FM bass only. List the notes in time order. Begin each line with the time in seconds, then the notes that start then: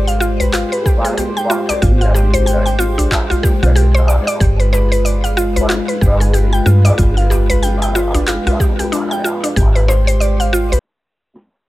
Already playing: G#1
1.82 G#1
3.63 B1
4.41 G1
6.02 G1
6.66 G2
6.99 G1
9.57 G#1